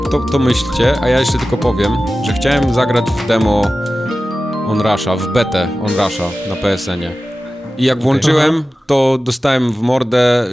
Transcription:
0.00 0.48 D3 medium
0.00 0.48 F3 medium
0.00 0.52 F3 loud
0.00 0.46 A#3 medium
0.00 0.52 A#3 medium
0.00 0.51 D4 medium
0.00 0.48 F4 medium
0.00 0.46 A#4 loud
0.00 0.51 A#4 loud
0.05 0.29 D2 loud
0.05 0.47 D6 medium
0.05 kick medium
0.05 closed hi-hat medium
0.28 0.49 F2 loud
0.28 closed hi-hat medium
0.47 0.82 A#1 loud
0.47 4.05 C3 medium
0.47 2.27 D#3 medium
0.47 1.07 G3 loud
0.47 2.27 G3 medium
0.47 1.08 C4 medium
0.47 2.27 D#4 medium
0.47 1.09 D#4 loud
0.47 1.36 C5 loud
0.47 0.69 C6 medium
0.47 kick loud
0.47 closed hi-hat medium
0.52 1.10 C5 loud
0.72 0.91 A#5 medium
0.72 closed hi-hat medium
0.83 1.19 A#1 loud
0.83 kick loud
0.95 1.14 A5 medium
0.95 closed hi-hat medium
1.17 1.28 A#2 loud
1.17 1.36 A#5 medium
1.17 open hi-hat medium
1.28 1.52 A#1 loud
1.28 kick loud
1.39 clap loud
1.39 closed hi-hat medium
1.51 1.61 F3 loud
1.59 1.83 A#1 loud
1.59 1.90 G3 medium
1.59 1.91 C4 medium
1.59 1.92 D#4 medium
1.59 1.81 C6 medium
1.59 kick medium
1.59 closed hi-hat medium
1.65 1.93 C5 medium
1.84 2.08 A#1 loud
1.84 2.03 A5 medium
1.84 closed hi-hat medium
2.04 2.28 A#2 loud
2.04 2.20 G3 medium
2.04 2.21 C4 medium
2.04 2.22 D#4 medium
2.04 2.26 G5 medium
2.04 open hi-hat medium
2.09 2.23 C5 loud
2.26 2.61 A#1 loud
2.26 4.06 F3 medium
2.26 2.50 A3 loud
2.26 4.06 A3 medium
2.26 2.51 C4 medium
2.26 4.06 F4 medium
2.26 2.52 F4 loud
2.26 2.71 C5 loud
2.26 2.48 F5 medium
2.26 kick loud
2.26 closed hi-hat medium
2.32 2.52 C5 loud
2.51 2.71 G5 medium
2.51 closed hi-hat medium
2.57 3.13 A3 medium
2.57 closed hi-hat medium
2.62 3.06 A#2 loud
2.62 3.14 C4 medium
2.62 3.15 F4 medium
2.62 3.16 C5 medium
2.62 kick loud
2.62 closed hi-hat medium
2.68 closed hi-hat soft
2.74 3.37 D5 medium
2.74 2.93 A5 medium
2.74 closed hi-hat medium
2.96 3.15 A#5 medium
2.96 closed hi-hat medium
3.07 3.40 A#2 loud
3.07 kick loud
3.18 clap loud
3.18 closed hi-hat medium
3.39 3.62 A#1 loud
3.39 3.84 A3 medium
3.39 3.85 C4 medium
3.39 3.86 F4 medium
3.39 4.04 C5 medium
3.39 3.60 A5 medium
3.39 kick medium
3.39 closed hi-hat medium
3.44 3.87 C5 medium
3.63 4.06 A#2 loud
3.63 4.05 F6 medium
3.63 kick medium
3.63 closed hi-hat medium
3.86 closed hi-hat medium
4.05 5.86 D#3 medium
4.05 4.66 G3 loud
4.05 5.86 G3 medium
4.05 4.67 A#3 loud
4.05 5.86 A#3 medium
4.05 4.67 D#4 medium
4.05 5.86 G4 medium
4.05 4.94 D#5 loud
4.05 4.27 D#6 medium
4.11 4.68 A#4 loud
4.31 4.50 D6 medium
4.53 4.72 C6 medium
4.75 4.94 D6 medium
5.18 5.48 G3 medium
5.18 5.49 A#3 medium
5.18 5.50 D#4 medium
5.18 5.39 D#6 medium
5.23 5.51 A#4 medium
5.43 5.62 G5 medium
5.62 5.78 G3 medium
5.62 5.79 A#3 medium
5.62 5.80 D#4 medium
5.67 5.81 A#4 medium
5.85 6.30 F3 loud
5.85 6.31 A#3 loud
5.85 6.32 D4 medium
5.85 6.07 A#4 medium
5.85 downlifter medium
5.90 6.33 A#4 loud
6.10 6.29 C5 medium
6.32 6.51 D5 medium
6.52 6.83 F3 medium
6.52 6.83 A#3 medium
6.52 6.84 D4 medium
6.52 6.74 D#5 medium
6.57 6.85 A#4 medium
6.97 7.27 F3 medium
6.97 7.28 A#3 medium
6.97 7.29 D4 medium
6.97 7.19 C5 medium
7.02 7.30 A#4 medium
7.22 7.64 D5 medium
7.41 7.57 F3 medium
7.41 7.58 A#3 medium
7.41 7.59 D4 medium
7.47 7.60 F4 medium
7.63 8.09 A#2 loud
7.63 8.10 G3 medium
7.63 8.10 C4 loud
7.63 7.86 C5 medium
7.67 8.11 D#4 medium
7.67 8.12 C5 loud
7.89 8.08 A#4 medium
8.11 8.30 A4 medium
8.31 8.62 A#2 medium
8.31 8.62 G3 medium
8.31 8.63 C4 medium
8.31 8.53 A#4 medium
8.35 8.64 D#4 medium
8.35 8.64 C5 medium
8.76 9.21 A#2 medium
8.76 9.22 G3 medium
8.76 9.22 C4 medium
8.76 8.97 C5 medium
8.80 9.23 D#4 medium
8.80 9.24 C5 medium
9.01 9.20 A4 medium

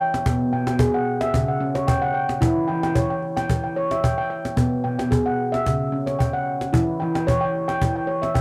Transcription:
0.00 0.40 G5 medium
0.14 cajon slap soft
0.26 0.47 B2 loud
0.26 0.53 B3 medium
0.26 cajon bass medium
0.53 1.17 B2 medium
0.53 0.66 G5 medium
0.67 1.07 G5 medium
0.67 cajon slap soft
0.79 1.07 G#4 medium
0.79 cajon bass medium
0.94 1.34 F#5 medium
1.21 1.34 E5 medium
1.21 cajon slap soft
1.34 2.19 C#3 medium
1.34 cajon bass medium
1.48 1.88 F#5 soft
1.60 1.88 C#4 medium
1.75 2.15 C#5 medium
1.75 cajon slap soft
1.88 2.13 G5 medium
1.88 cajon bass medium
2.02 2.29 F#5 medium
2.14 2.56 G5 medium
2.29 cajon slap soft
2.41 2.63 E3 medium
2.41 2.68 E4 medium
2.41 cajon bass medium
2.68 3.33 E3 medium
2.68 2.82 G5 medium
2.83 3.09 G5 medium
2.83 cajon slap soft
2.95 3.23 C#5 medium
2.95 cajon bass soft
3.10 3.35 G5 medium
3.10 cajon slap soft
3.22 cajon slap soft
3.36 3.62 G5 medium
3.36 cajon slap soft
3.49 4.35 E3 medium
3.49 cajon bass soft
3.64 4.02 G5 soft
3.76 4.04 C#5 medium
3.91 4.31 E5 medium
3.91 cajon slap soft
4.04 4.17 G5 medium
4.04 cajon bass medium
4.18 4.29 G5 medium
4.30 4.72 G5 medium
4.45 cajon slap soft
4.57 4.80 B2 medium
4.57 4.84 B3 medium
4.57 cajon bass soft
4.84 5.48 B2 medium
4.84 4.98 G5 soft
4.99 5.38 G5 medium
4.99 cajon slap soft
5.11 5.38 G#4 medium
5.11 cajon bass soft
5.26 5.66 F#5 medium
5.52 5.65 E5 medium
5.52 cajon slap soft
5.66 6.51 C#3 medium
5.66 cajon bass soft
5.92 6.20 C#4 medium
6.07 6.46 C#5 soft
6.07 cajon slap soft
6.19 6.61 G5 medium
6.19 cajon bass soft
6.33 6.61 F#5 medium
6.61 cajon slap soft
6.73 6.95 E3 loud
6.73 7.00 E4 medium
6.73 cajon bass medium
7.00 7.65 E3 medium
7.00 7.14 G5 medium
7.15 7.40 G5 medium
7.15 cajon slap soft
7.27 7.54 C#5 medium
7.27 cajon bass soft
7.41 7.67 G5 medium
7.68 7.95 G5 medium
7.68 cajon slap soft
7.82 8.40 E3 medium
7.82 cajon bass soft
7.96 8.33 G5 soft
8.07 8.35 C#5 medium
8.22 8.40 E5 medium
8.22 cajon slap soft
8.34 8.40 G5 medium
8.34 cajon bass soft

